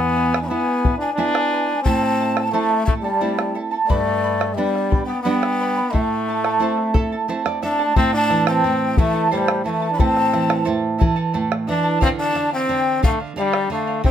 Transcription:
Already playing: nylon-string guitar E2, trombone B3, charango E4 G#4 B4 E5 G#5, quena G#5
0.00 bombo rim
0.16 charango E4 B4 E5 G#5
0.33 charango E4 B4 G#5, bombo rim
0.42 trombone D4, quena B5
0.47 nylon-string guitar G#3 B3 E4, trombone B3, charango E4 B4 E5 G#5, quena A5
0.54 quena G#5
0.68 bombo rim
0.84 charango E4 B4 E5 G#5, bombo low
0.98 trombone D4, quena G#5, charango G#5
1.02 charango E4 B4
1.14 nylon-string guitar G#3, trombone D4, charango G#4, quena G#5
1.18 nylon-string guitar B3 E4, charango E4 B4 E5 G#5
1.35 bombo rim
1.52 charango E4 B4 E5 G#5
1.69 charango E4 B4 G#5
1.83 nylon-string guitar A2, trombone C4, charango E4 A4 E5, quena A5, bombo low
1.87 charango A5
2.02 bombo rim
2.20 charango E4 A4 E5 A5
2.37 charango E4 A4 A5, bombo rim
2.46 trombone C4, quena A5
2.50 trombone A3, nylon-string guitar A3 C4 E4, charango E4 C5 E5, quena E5
2.54 charango A4 A5
2.70 bombo rim
2.86 trombone A3, charango E4 A4 E5 A5, quena E5, bombo low
3.01 trombone G3, charango A4 A5, quena D5
3.06 charango E4
3.21 nylon-string guitar A3 C4 E4, charango E4 A4 E5 A5
3.39 bombo rim
3.55 charango E4 A4 E5 A5
3.71 charango E4 A4 A5
3.87 nylon-string guitar G2, trombone A3, charango G4 B4 D5 G5 B5, quena D5, bombo low
4.07 bombo rim
4.22 charango B4 D5 G5 B5
4.39 charango B4 D5 B5, bombo rim
4.54 trombone G3, nylon-string guitar G3 B3 D4, charango B4 D5 G5 B5, quena D5 E5
4.75 bombo rim
4.90 charango B4 D5 G5 B5, bombo low
5.04 trombone B3, quena G5, charango B5
5.09 charango B4 D5
5.22 nylon-string guitar G3 B3 D4, trombone B3, charango G4 B4 D5 G5 B5, quena G5
5.43 bombo rim
5.60 charango B4 D5 G5 B5
5.77 charango B4 D5 B5
5.91 nylon-string guitar A2, trombone A3, charango E4 E5, quena E5, bombo low
5.95 charango A4 A5
6.28 charango E4 A4 E5 A5
6.44 charango E4 A4 A5, bombo rim
6.60 nylon-string guitar A3 C4 E4, charango E4 A4 C5 E5 A5
6.78 bombo rim
6.94 charango E4 A4 E5 A5, nylon-string guitar A4, bombo rim, bombo low
7.12 charango E4 A4 A5
7.28 nylon-string guitar A3 C4 E4 C5, charango E4 A4 E5 A5
7.46 nylon-string guitar D5, bombo rim
7.62 trombone D4, charango E4 A4 E5 A5, nylon-string guitar E5, quena A5, bombo rim
7.79 charango E4 A4 A5, bombo rim
7.96 nylon-string guitar A2, trombone C4, charango E4 A4 C5 E5 A5, quena A5, bombo low
8.13 trombone D4, quena A5, bombo rim
8.30 nylon-string guitar E3, charango E4 A4 E5 A5, bombo rim
8.47 trombone C4, charango E4 A4 A5, quena G5, bombo rim
8.64 nylon-string guitar A2, charango E4 A4 E5 A5
8.97 nylon-string guitar E3, trombone A3, charango E4 A4 E5 A5, quena E5, bombo low
9.14 charango E4 A4 A5
9.31 nylon-string guitar A2, trombone G3, charango E4 A4 C5 E5 A5, quena D5
9.38 quena C5
9.48 bombo rim
9.64 nylon-string guitar E3, trombone A3, charango E4 A4 E5 A5, quena F5
9.70 quena E5
9.82 charango E4 A4 A5
9.91 trombone D4, quena B5
9.99 nylon-string guitar A2, trombone C4, charango E4 A4 E5 A5, quena A5, bombo low
10.17 bombo rim
10.32 nylon-string guitar E3, charango E4 A4 E5 A5, bombo rim
10.49 charango E4 A4 A5, bombo rim
10.65 nylon-string guitar A2, charango E4 A4 C5 E5 A5
10.98 nylon-string guitar E3, charango E4 A4 E5 A5, bombo low
11.16 charango E4 A4 A5
11.34 nylon-string guitar A2, charango E4 A4 E5 A5
11.52 bombo rim
11.67 nylon-string guitar E3, trombone D4, charango E4 A4 E5 A5, quena A5
11.83 charango E4 A4 A5
12.00 nylon-string guitar D3, trombone C4, charango A4 D5 F5, quena F5, bombo low
12.19 trombone D4, quena A5, bombo rim
12.34 nylon-string guitar D3, charango A4 D5 F5, bombo rim
12.51 trombone C4, charango D5 F5, quena G5
12.69 nylon-string guitar D3, charango A4 D5 F5
13.02 nylon-string guitar D3, trombone A3, charango A4 D5 F5, quena F5, bombo low
13.20 charango D5 F5
13.36 nylon-string guitar D3, trombone G3, charango A4 D5 F5, quena E5
13.41 quena D5
13.54 bombo rim
13.70 nylon-string guitar D3, trombone A3, charango A4 D5 F5, quena F5
13.87 charango D5 F5
14.04 nylon-string guitar C3, trombone C4, charango E4 C5 E5 G5, quena G5, bombo low

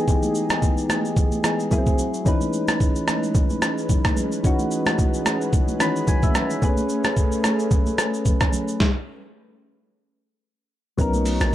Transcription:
Already playing: synth keys E3 B3 D#4 G4 G#4, analog synth pad G#3 D#4 G#4
0.08 kick, shaker
0.23 high conga, shaker
0.35 shaker
0.49 cross-stick, high conga, shaker
0.62 kick, shaker
0.77 shaker
0.89 cross-stick, high conga, shaker
1.05 shaker
1.17 kick, low conga, shaker
1.32 high conga, shaker
1.44 synth keys E3 B3 D#4 G#4, cross-stick, shaker
1.60 shaker
1.71 synth keys F#3 A#3 E4 G#4, analog synth pad C4 F#4, kick, low conga, shaker
1.78 synth keys C4
1.86 kick, high conga, shaker
1.98 low conga, shaker
2.14 shaker
2.25 synth keys E3 C#4 D#4 B4, analog synth pad C#4 D#4 B4, kick, shaker
2.41 high conga, shaker
2.53 shaker
2.68 cross-stick, high conga, shaker
2.80 kick, shaker
2.96 shaker
3.08 cross-stick, high conga, shaker
3.23 shaker
3.35 kick, low conga, shaker
3.50 high conga, shaker
3.62 cross-stick, shaker
3.78 shaker
3.89 kick, low conga, shaker
4.04 kick, cross-stick, high conga, shaker
4.16 low conga, shaker
4.32 shaker
4.43 synth keys E3 C#4 D#4 F#4, analog synth pad G#4, kick, shaker
4.59 high conga, shaker
4.71 shaker
4.86 cross-stick, high conga, shaker
4.99 kick, shaker
5.14 shaker
5.26 cross-stick, high conga, shaker
5.41 shaker
5.53 kick, low conga, shaker
5.68 high conga, shaker
5.80 synth keys D#3 E3 C#4 B4 B5, cross-stick, shaker
5.96 shaker
6.07 synth keys G#5, kick, low conga, shaker
6.23 synth keys E5, kick, high conga, shaker
6.34 cross-stick, low conga, shaker
6.50 shaker
6.61 synth keys A3 B3 G#4 B4, analog synth pad A3 C#4 G#4, kick, shaker
6.69 synth keys C#4
6.77 high conga, shaker
6.89 shaker
7.04 cross-stick, high conga, shaker
7.17 kick, shaker
7.32 shaker
7.44 cross-stick, high conga, shaker
7.59 shaker
7.71 kick, low conga, shaker
7.86 high conga, shaker
7.98 cross-stick, shaker
8.14 shaker
8.25 kick, low conga, shaker
8.40 kick, cross-stick, high conga, shaker
8.53 low conga, shaker
8.68 shaker
8.80 kick, snare
10.97 log drum bass B1, synth keys F#3 B3 C#4 D#4 A#4, analog synth pad A#4 D#5 C#6, kick, shaker
11.13 high conga, shaker
11.25 open hi-hat, shaker
11.40 log drum bass A#1, cross-stick, high conga, shaker

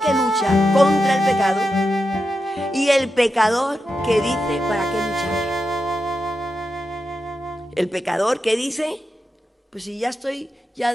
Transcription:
Already playing: nylon-string guitar F3 C4 F4, harmonica A4
0.07 nylon-string guitar A3
0.42 harmonica G4
0.47 nylon-string guitar E2 E3 G3 A3
0.89 nylon-string guitar A3
1.30 nylon-string guitar E3
1.71 nylon-string guitar G3
2.13 nylon-string guitar D2 F4
2.57 nylon-string guitar D4
3.00 nylon-string guitar D3
3.44 nylon-string guitar A3
3.85 nylon-string guitar D2, harmonica F4
3.98 nylon-string guitar D3
4.09 nylon-string guitar A3
4.18 nylon-string guitar D4
4.29 nylon-string guitar F4
5.25 nylon-string guitar A4
5.31 nylon-string guitar D5

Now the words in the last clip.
que lucha contra el pecado y el pecador que dice, ¿para qué luchar? El pecador que dice, pues si ya estoy, ya